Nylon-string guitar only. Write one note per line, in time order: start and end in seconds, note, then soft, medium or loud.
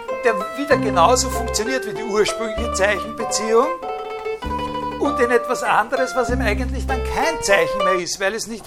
0.11 0.60 A#4 medium
0.11 0.60 C5 soft
0.11 0.60 E5 medium
0.73 1.32 C4 medium
1.34 1.84 G4 soft
1.34 1.84 A4 soft
1.34 1.84 F5 medium
1.95 2.45 F4 soft
1.95 2.45 G4 soft
1.95 2.46 A4 soft
2.58 3.19 D4 medium
3.20 3.70 C5 soft
3.20 3.70 D5 soft
3.20 3.70 F#5 soft
3.81 4.31 C5 soft
3.81 4.31 D5 soft
3.81 4.32 F#5 medium
4.44 5.04 D4 medium
5.04 5.54 B4 medium
5.04 5.54 F5 soft
5.04 5.55 G5 medium
5.67 6.17 F4 soft
5.67 6.16 B4 soft
5.67 6.17 G5 soft
6.27 6.88 C4 medium
6.88 7.38 C5 soft
6.88 7.38 D5 soft
6.88 7.38 E5 medium
7.50 7.99 C5 soft
7.50 7.99 D5 soft
7.50 7.99 E5 soft